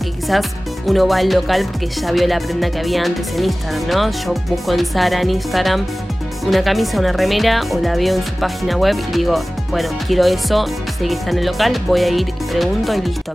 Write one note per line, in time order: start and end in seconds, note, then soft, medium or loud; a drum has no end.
0.01 0.08 F#3 loud
0.01 kick loud
0.01 closed hi-hat medium
0.12 0.19 B1 medium
0.12 closed hi-hat medium
0.23 0.30 B1 loud
0.23 0.29 D#4 medium
0.23 open hi-hat loud
0.23 high conga medium
0.34 0.41 B1 medium
0.34 0.40 F#3 medium
0.34 closed hi-hat medium
0.44 0.51 F#4 medium
0.44 kick loud
0.44 clap loud
0.44 closed hi-hat medium
0.55 0.63 B1 medium
0.55 0.62 F#3 medium
0.55 closed hi-hat medium
0.66 0.74 B1 loud
0.66 0.73 B4 loud
0.66 open hi-hat loud
0.66 high conga medium
0.77 0.85 B1 medium
0.77 0.81 F#3 medium
0.77 closed hi-hat medium
0.88 0.95 D#5 loud
0.88 kick loud
0.88 closed hi-hat medium
0.99 1.06 B1 medium
0.99 1.05 F#3 loud
0.99 closed hi-hat medium
1.09 1.17 B1 medium
1.09 1.16 D#4 medium
1.09 open hi-hat loud
1.20 1.28 B1 medium
1.20 1.31 F#3 medium
1.20 closed hi-hat medium
1.31 1.38 F#4 medium
1.31 kick loud
1.31 clap loud
1.31 closed hi-hat medium
1.42 1.50 B1 medium
1.42 1.49 F#3 medium
1.42 closed hi-hat medium
1.42 high conga medium
1.53 1.61 F#1 medium
1.53 1.60 B4 loud
1.53 open hi-hat medium
1.64 1.72 B1 medium
1.64 1.68 F#3 medium
1.64 closed hi-hat medium
1.75 1.82 F#3 loud
1.75 kick loud
1.75 closed hi-hat medium
1.86 1.93 B1 medium
1.86 closed hi-hat medium
1.97 2.04 B1 loud
1.97 2.03 D#4 medium
1.97 open hi-hat loud
1.97 high conga medium
2.07 2.15 B1 medium
2.07 2.14 F#3 medium
2.07 clap soft
2.07 closed hi-hat medium
2.18 2.25 F#4 medium
2.18 kick loud
2.18 clap loud
2.18 closed hi-hat medium
2.29 2.37 B1 medium
2.29 2.36 F#3 medium
2.29 closed hi-hat medium
2.40 2.48 B1 loud
2.40 2.47 B4 loud
2.40 open hi-hat loud
2.40 high conga medium
2.51 2.59 B1 medium
2.51 2.55 F#3 medium
2.51 closed hi-hat medium
2.62 2.69 D#5 loud
2.62 kick loud
2.62 closed hi-hat medium
2.62 swell medium
2.73 2.80 B1 medium
2.73 2.79 F#3 loud
2.73 closed hi-hat medium
2.73 high conga medium
2.83 2.91 B1 medium
2.83 2.90 D#4 medium
2.83 open hi-hat loud
2.94 3.02 B1 medium
2.94 3.05 F#3 medium
2.94 closed hi-hat medium
2.94 high conga medium
3.05 3.12 F#4 medium
3.05 snare medium
3.05 clap loud
3.05 closed hi-hat medium
3.16 3.24 B1 medium
3.16 3.23 F#3 medium
3.16 snare medium
3.16 closed hi-hat medium
3.27 3.35 F#1 loud
3.27 3.34 B4 loud
3.27 open hi-hat loud
3.38 3.46 B1 medium
3.38 3.42 F#3 medium
3.38 snare medium
3.38 open hi-hat medium
3.49 3.56 F#3 loud
3.49 3.64 G#3 medium
3.49 3.64 D#4 medium
3.49 3.64 B4 medium
3.49 3.64 F#5 medium
3.49 kick loud
3.49 closed hi-hat medium
3.49 crash medium
3.60 3.67 G#1 medium
3.60 closed hi-hat medium
3.70 3.78 G#1 loud
3.70 3.86 G#3 medium
3.70 3.77 B3 medium
3.70 3.86 D#4 medium
3.70 3.86 B4 medium
3.70 3.86 F#5 medium
3.70 open hi-hat loud
3.70 high conga medium
3.81 3.89 G#1 medium
3.81 3.88 F#3 medium
3.81 closed hi-hat medium
3.92 3.99 D#4 medium
3.92 kick loud
3.92 clap loud
3.92 closed hi-hat medium
4.03 4.11 G#1 medium
4.03 4.10 F#3 medium
4.03 4.19 G#3 medium
4.03 4.18 D#4 medium
4.03 4.19 B4 medium
4.03 4.19 F#5 medium
4.03 closed hi-hat medium
4.14 4.22 G#1 loud
4.14 4.21 F#4 loud
4.14 open hi-hat loud
4.14 high conga medium
4.25 4.33 G#1 medium
4.25 4.29 F#3 medium
4.25 closed hi-hat medium
4.36 4.42 G#4 loud
4.36 kick loud
4.36 closed hi-hat medium
4.47 4.54 G#1 medium
4.47 4.53 F#3 loud
4.47 4.62 G#3 medium
4.47 4.62 D#4 medium
4.47 4.62 B4 medium
4.47 4.62 F#5 medium
4.47 closed hi-hat medium
4.57 4.65 G#1 medium
4.57 4.64 B3 medium
4.57 open hi-hat loud
4.68 4.76 G#1 medium
4.68 4.78 F#3 medium
4.68 4.84 G#3 medium
4.68 4.84 D#4 medium
4.68 4.84 B4 medium
4.68 4.84 F#5 medium
4.68 closed hi-hat medium
4.79 4.86 D#4 medium
4.79 kick loud
4.79 clap loud
4.79 closed hi-hat medium
4.90 4.98 G#1 medium
4.90 4.97 F#3 medium
4.90 closed hi-hat medium
4.90 high conga medium
5.01 5.08 G#2 loud
5.01 5.09 G#3 medium
5.01 5.09 D#4 medium
5.01 5.08 F#4 loud
5.01 5.08 B4 medium
5.01 5.09 F#5 medium
5.01 open hi-hat loud
5.12 5.19 G#1 medium
5.12 5.16 F#3 medium
5.12 5.19 G#3 medium
5.12 5.19 D#4 medium
5.12 5.19 B4 medium
5.12 5.19 F#5 medium
5.12 closed hi-hat medium
5.23 5.29 F#3 loud
5.23 5.38 G#3 medium
5.23 5.38 D#4 medium
5.23 5.38 B4 medium
5.23 5.38 F#5 medium
5.23 kick loud
5.23 closed hi-hat medium
5.34 5.41 G#1 medium
5.34 closed hi-hat soft
5.44 5.52 G#1 loud
5.44 5.60 G#3 medium
5.44 5.51 B3 medium
5.44 5.60 D#4 medium
5.44 5.60 B4 medium
5.44 5.60 F#5 medium
5.44 open hi-hat loud
5.44 high conga medium
5.55 5.63 G#1 medium
5.55 5.62 F#3 medium
5.55 clap soft
5.55 closed hi-hat medium
5.66 5.73 D#4 medium
5.66 kick loud
5.66 clap loud
5.66 closed hi-hat medium
5.77 5.85 G#1 medium
5.77 5.84 F#3 medium
5.77 5.92 G#3 medium
5.77 5.92 D#4 medium
5.77 5.92 B4 medium
5.77 5.92 F#5 medium
5.77 closed hi-hat medium
5.88 5.95 G#1 loud
5.88 5.95 F#4 loud
5.88 open hi-hat loud
5.88 high conga medium
5.99 6.06 G#1 medium
5.99 6.03 F#3 medium
5.99 closed hi-hat medium
6.10 6.16 G#4 loud
6.10 kick loud
6.10 closed hi-hat medium
6.20 6.28 G#1 medium
6.20 6.27 F#3 loud
6.20 6.36 G#3 medium
6.20 6.36 D#4 medium
6.20 6.36 B4 medium
6.20 6.36 F#5 medium
6.20 closed hi-hat medium
6.20 high conga medium
6.31 6.39 G#1 medium
6.31 6.38 B3 medium
6.31 open hi-hat loud
6.42 6.50 G#1 medium
6.42 6.52 F#3 medium
6.42 6.58 G#3 medium
6.42 6.58 D#4 medium
6.42 6.58 B4 medium
6.42 6.58 F#5 medium
6.42 closed hi-hat medium
6.42 high conga medium
6.53 6.60 D#4 medium
6.53 kick loud
6.53 clap loud
6.53 closed hi-hat medium
6.64 6.72 G#1 medium
6.64 6.71 F#3 medium
6.64 closed hi-hat medium
6.75 6.82 G#2 loud
6.75 6.83 G#3 medium
6.75 6.83 D#4 medium
6.75 6.82 F#4 loud
6.75 6.83 B4 medium
6.75 6.83 F#5 medium
6.75 open hi-hat loud
6.86 6.93 G#1 medium
6.86 6.90 F#3 medium
6.86 6.94 G#3 medium
6.86 6.94 D#4 medium
6.86 6.93 B4 medium
6.86 6.94 F#5 medium
6.86 open hi-hat medium
6.97 7.03 F#3 loud
6.97 7.12 G#3 medium
6.97 7.12 C#4 medium
6.97 7.12 A#4 medium
6.97 7.12 F#5 medium
6.97 kick loud
6.97 closed hi-hat medium
7.08 7.15 F#1 medium
7.08 closed hi-hat soft
7.18 7.26 F#1 loud
7.18 7.34 G#3 medium
7.18 7.25 A#3 medium
7.18 7.34 C#4 medium
7.18 7.34 A#4 medium
7.18 7.34 F#5 medium
7.18 open hi-hat loud
7.18 high conga medium
7.29 7.37 F#1 medium
7.29 7.36 F#3 medium
7.29 closed hi-hat soft
7.40 7.47 C#4 medium
7.40 kick loud
7.40 clap loud
7.40 closed hi-hat medium
7.51 7.59 F#1 medium
7.51 7.58 F#3 medium
7.51 7.66 G#3 medium
7.51 7.66 C#4 medium
7.51 7.66 A#4 medium
7.51 7.66 F#5 medium
7.51 closed hi-hat soft
7.62 7.69 F#1 loud
7.62 7.69 F#4 loud
7.62 open hi-hat loud
7.62 high conga medium
7.73 7.80 F#1 medium
7.73 7.77 F#3 medium
7.73 closed hi-hat medium
7.83 7.90 G#4 loud
7.83 kick loud
7.83 closed hi-hat medium
7.94 8.02 F#1 medium
7.94 8.01 F#3 loud
7.94 8.10 G#3 medium
7.94 8.09 C#4 medium
7.94 8.10 A#4 medium
7.94 8.10 F#5 medium
7.94 closed hi-hat medium
8.05 8.13 F#1 medium
8.05 8.12 A#3 medium
8.05 open hi-hat loud
8.16 8.24 F#1 medium
8.16 8.26 F#3 medium
8.16 8.31 G#3 medium
8.16 8.31 C#4 medium
8.16 8.31 A#4 medium
8.16 8.31 F#5 medium
8.16 closed hi-hat soft
8.27 8.34 C#4 medium
8.27 kick loud
8.27 clap loud
8.27 closed hi-hat medium
8.38 8.46 F#1 medium
8.38 8.45 F#3 medium
8.38 closed hi-hat medium
8.38 high conga medium
8.49 8.56 F#2 loud
8.49 8.56 G#3 medium
8.49 8.56 C#4 medium
8.49 8.55 F#4 loud
8.49 8.56 A#4 medium
8.49 8.56 F#5 medium
8.49 open hi-hat loud
8.60 8.67 F#1 medium
8.60 8.64 F#3 medium
8.60 8.67 G#3 medium
8.60 8.67 C#4 medium
8.60 8.67 A#4 medium
8.60 8.67 F#5 medium
8.60 closed hi-hat soft
8.70 8.77 F#3 loud
8.70 8.86 G#3 medium
8.70 8.86 C#4 medium
8.70 8.86 A#4 medium
8.70 8.86 F#5 medium
8.70 kick loud
8.70 closed hi-hat medium
8.81 8.89 F#1 medium
8.81 closed hi-hat soft
8.92 9.00 F#1 loud
8.92 9.08 G#3 medium
8.92 8.99 A#3 medium
8.92 9.07 C#4 medium
8.92 9.07 A#4 medium
8.92 9.07 F#5 medium
8.92 open hi-hat loud
8.92 high conga medium
9.03 9.11 F#1 medium
9.03 9.10 F#3 medium
9.03 clap soft
9.03 closed hi-hat soft
9.14 9.21 C#4 medium
9.14 kick loud
9.14 clap loud
9.14 closed hi-hat medium
9.25 9.33 F#1 medium
9.25 9.32 F#3 medium
9.25 9.40 G#3 medium
9.25 9.40 C#4 medium
9.25 9.40 A#4 medium
9.25 9.40 F#5 medium
9.25 closed hi-hat soft
9.36 9.43 F#1 loud
9.36 9.42 F#4 medium
9.36 open hi-hat loud
9.36 high conga medium
9.47 9.54 F#1 medium
9.47 9.51 F#3 medium
9.47 closed hi-hat soft
9.57 9.64 G#4 loud
9.57 kick loud
9.57 closed hi-hat medium
9.68 9.76 F#1 medium
9.68 9.75 F#3 loud
9.68 9.84 G#3 medium
9.68 9.84 C#4 medium
9.68 9.84 A#4 medium
9.68 9.84 F#5 medium
9.68 closed hi-hat soft
9.68 high conga medium
9.79 9.87 F#1 medium
9.79 9.86 A#3 medium
9.79 open hi-hat loud
9.90 9.98 F#1 medium
9.90 10.05 G#3 medium
9.90 10.05 C#4 medium
9.90 10.00 C#4 medium
9.90 10.05 A#4 medium
9.90 10.05 F#5 medium
9.90 closed hi-hat soft
9.90 high conga medium
10.01 10.05 F#4 loud
10.01 kick loud
10.01 clap loud
10.01 closed hi-hat medium
10.12 10.19 F#1 medium
10.12 10.19 G#3 medium
10.12 closed hi-hat medium
10.22 10.30 F#2 loud
10.22 10.33 F#3 medium
10.22 10.30 G#3 medium
10.22 10.30 C#4 medium
10.22 10.30 A#4 medium
10.22 10.30 F#5 medium
10.22 open hi-hat loud
10.33 10.41 F#1 medium
10.33 10.41 G#3 medium
10.33 10.40 G#3 medium
10.33 10.41 C#4 medium
10.33 10.41 A#4 medium
10.33 10.41 F#5 medium
10.44 10.51 F#3 loud
10.44 10.60 G#3 medium
10.44 10.60 D#4 medium
10.44 10.60 B4 medium
10.44 10.60 F#5 medium
10.44 kick loud
10.44 closed hi-hat medium
10.55 10.63 G#1 medium
10.55 closed hi-hat soft
10.66 10.74 G#1 loud
10.66 10.81 G#3 medium
10.66 10.73 B3 medium
10.66 10.81 D#4 medium
10.66 10.81 B4 medium
10.66 10.81 F#5 medium
10.66 open hi-hat loud
10.66 high conga medium
10.77 10.85 G#1 medium
10.77 10.84 F#3 medium
10.77 closed hi-hat soft
10.88 10.95 D#4 medium
10.88 kick loud
10.88 clap loud
10.88 closed hi-hat medium
10.99 11.06 G#1 medium
10.99 11.05 F#3 medium
10.99 11.14 G#3 medium
10.99 11.14 D#4 medium
10.99 11.14 B4 medium
10.99 11.14 F#5 medium
10.99 closed hi-hat soft
11.10 11.17 G#1 loud
11.10 11.16 F#4 loud
11.10 open hi-hat loud
11.10 high conga medium
11.20 11.28 G#1 medium
11.20 11.24 F#3 medium
11.20 closed hi-hat medium
11.31 11.38 G#4 loud
11.31 kick loud
11.31 closed hi-hat medium
11.42 11.50 G#1 medium
11.42 11.49 F#3 loud
11.42 11.58 G#3 medium
11.42 11.58 D#4 medium
11.42 11.57 B4 medium
11.42 11.57 F#5 medium
11.42 closed hi-hat medium
11.53 11.61 G#1 medium
11.53 11.60 B3 medium
11.53 open hi-hat loud
11.64 11.72 G#1 medium
11.64 11.74 F#3 medium
11.64 11.79 G#3 medium
11.64 11.79 D#4 medium
11.64 11.79 B4 medium
11.64 11.79 F#5 medium
11.64 closed hi-hat soft
11.75 11.82 D#4 medium
11.75 kick loud
11.75 clap loud
11.75 closed hi-hat medium
11.85 11.93 G#1 medium
11.85 11.92 F#3 medium
11.85 closed hi-hat soft
11.85 high conga medium
11.96 12.04 G#2 loud
11.96 12.04 G#3 medium
11.96 12.04 D#4 medium
11.96 12.03 F#4 loud
11.96 12.04 B4 medium
11.96 12.04 F#5 medium
11.96 open hi-hat loud
12.07 12.15 G#1 medium
12.07 12.11 F#3 medium
12.07 12.15 G#3 medium
12.07 12.15 D#4 medium
12.07 12.15 B4 medium
12.07 12.15 F#5 medium
12.07 closed hi-hat soft
12.18 12.25 F#3 loud
12.18 12.34 G#3 medium
12.18 12.34 D#4 medium
12.18 12.34 B4 medium
12.18 12.34 F#5 medium
12.18 kick loud
12.18 closed hi-hat medium
12.29 12.37 G#1 medium
12.29 closed hi-hat soft
12.40 12.48 G#1 loud
12.40 12.55 G#3 medium
12.40 12.47 B3 medium
12.40 12.55 D#4 medium
12.40 12.55 B4 medium
12.40 12.55 F#5 medium
12.40 open hi-hat medium
12.40 high conga medium
12.51 12.59 G#1 medium
12.51 12.58 F#3 medium
12.51 clap soft
12.51 closed hi-hat soft
12.62 12.68 D#4 medium
12.62 kick loud
12.62 clap loud
12.62 closed hi-hat medium
12.72 12.80 G#1 medium
12.72 12.79 F#3 medium
12.72 12.88 G#3 medium
12.72 12.88 D#4 medium
12.72 12.88 B4 medium
12.72 12.88 F#5 medium
12.72 closed hi-hat soft
12.83 12.91 G#1 loud
12.83 12.90 F#4 loud
12.83 open hi-hat loud
12.83 high conga medium
12.94 13.02 G#1 medium
12.94 12.98 F#3 medium
12.94 closed hi-hat soft
13.05 13.12 G#4 loud
13.05 kick loud
13.05 closed hi-hat medium
13.16 13.21 G#1 medium
13.16 13.21 F#3 loud
13.16 13.21 G#3 medium
13.16 13.21 D#4 medium
13.16 13.21 B4 medium
13.16 13.21 F#5 medium
13.16 closed hi-hat medium
13.16 high conga medium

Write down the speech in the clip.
que quizás uno va al local porque ya vio la prenda que había antes en Instagram, ¿no? Yo busco en Sara en Instagram una camisa, una remera o la veo en su página web y digo, bueno, quiero eso, sé que está en el local, voy a ir, pregunto y listo,